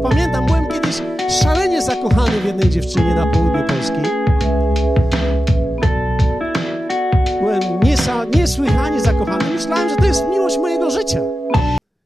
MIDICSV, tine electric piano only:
0, 0, Header, 1, 2, 480
1, 0, Start_track
1, 0, Tempo, 714286
1, 77, Time_signature, 4, 2, 24, 8
1, 7916, End_track
2, 0, Start_track
2, 0, Title_t, "Tine electric piano"
2, 0, Program_c, 0, 4
2, 79, Note_on_c, 0, 35, 103
2, 393, Note_off_c, 0, 35, 0
2, 1418, Note_on_c, 0, 37, 83
2, 1496, Note_off_c, 0, 37, 0
2, 1766, Note_on_c, 0, 35, 87
2, 1882, Note_off_c, 0, 35, 0
2, 1999, Note_on_c, 0, 37, 106
2, 2313, Note_off_c, 0, 37, 0
2, 2960, Note_on_c, 0, 37, 104
2, 3274, Note_off_c, 0, 37, 0
2, 3337, Note_on_c, 0, 35, 85
2, 3415, Note_off_c, 0, 35, 0
2, 3441, Note_on_c, 0, 37, 88
2, 3634, Note_off_c, 0, 37, 0
2, 3686, Note_on_c, 0, 34, 87
2, 3877, Note_off_c, 0, 34, 0
2, 3918, Note_on_c, 0, 35, 104
2, 4232, Note_off_c, 0, 35, 0
2, 5257, Note_on_c, 0, 37, 86
2, 5335, Note_off_c, 0, 37, 0
2, 5605, Note_on_c, 0, 35, 86
2, 5722, Note_off_c, 0, 35, 0
2, 7759, Note_on_c, 0, 35, 102
2, 7916, Note_off_c, 0, 35, 0
2, 7916, End_track
0, 0, End_of_file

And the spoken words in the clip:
pamiętam, byłem kiedyś szalenie zakochany w jednej dziewczynie na południu Polski. Byłem niesłychanie zakochany. Myślałem, że to jest miłość mojego życia.